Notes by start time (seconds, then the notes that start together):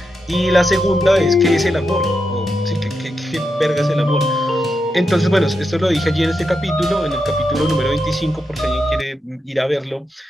Already playing: A#1
0.15 ride
0.28 G#1, ride
0.33 C5
0.72 G1, hi-hat pedal, ride
1.01 G4, ride
1.15 G2 F4, ride
1.44 G4, snare, ride
1.59 F2, hi-hat pedal, ride
1.63 G#4
1.88 C5, ride
2.03 G2 B4, ride
2.47 G#2, hi-hat pedal, ride
2.75 ride
2.90 C3, ride
3.33 A#2 D5, hi-hat pedal, ride
3.62 ride
3.77 D3, ride
4.08 C5
4.21 C3, hi-hat pedal, ride
4.49 A#4
4.64 A#2, ride
4.95 G#4
5.07 G#2, hi-hat pedal, ride
5.36 ride
5.51 G2, ride
5.95 F2 F5, hi-hat pedal, ride
6.24 ride
6.39 D#2, ride
6.68 D#5
6.82 A#1, hi-hat pedal, ride
7.11 D5, ride
7.26 G1, ride
7.54 C5, snare
7.69 G#1, hi-hat pedal, ride
7.98 ride
8.12 A#1, ride
8.56 C2 D#5, hi-hat pedal, ride
9.00 C#2, ride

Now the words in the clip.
Y la segunda es, ¿qué es el amor? O sí, ¿qué, qué, verga es el amor? Entonces, bueno, esto lo dije allí en este capítulo, en el capítulo número 25, por si alguien quiere ir a verlo.